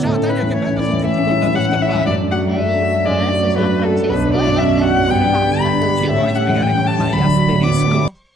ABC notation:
X:1
M:4/4
L:1/16
Q:1/4=118
K:D
V:1 name="Violin"
A2 B2 c2 d2 e4 f2 e2 | d2 f2 e4 d4 B2 A2 | B2 d2 e2 f2 g4 b4 | e2 f2 g2 a2 b4 d'4 |]
V:2 name="Cello"
A,16- | A,16 | D4 C4 B,2 B,6 | A,4 G,4 F,4 B,2 A,2 |]
V:3 name="Grand piano"
A,, C E E, A,, C E E, A,, C E E, A,, C E E, | F,, D F F, F,, D F F, F,, D F F, F,, D F F, | B,,, D F F,, B,,, D F F,, G,, D G D, G,, D G D, | A,, C G E, A,, C G E, D,, D F A,, D,, D F A,, |]